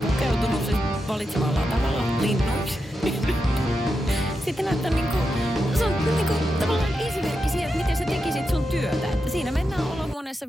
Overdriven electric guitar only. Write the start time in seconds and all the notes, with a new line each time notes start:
0.10 C3 G3 C4
0.31 A#3 F4 A#4
0.53 C3 G3
0.73 G3 D4 G4
1.35 C3 G3
1.56 A#2 F3 A#3
1.77 C3 G3 C4
1.99 A#3 F4 A#4
2.19 C3 G3
2.40 G3 D4 G4
3.03 C3 G3
3.23 A#2 F3 A#3
3.45 C3 G3 C4
3.66 A#3 F4 A#4
3.88 C3 G3
4.08 G3 D4 G4
4.70 C3 G3
4.92 A#2 F3 A#3
5.12 C3 G3 C4
5.34 A#3 F4 A#4
5.56 C3 G3
5.77 G3 D4 G4
5.98 D#3 A#3 D#4
6.61 F3 C4 F4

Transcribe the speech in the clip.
pukeutunut siis valitsemallaan tavalla linnuiksi. Sitten- Sitten näyttää niin kuin, se on niin kuin tavallaan esimerkki siitä, että miten sä tekisit sun työtä. Että siinä mennään olohuoneessa,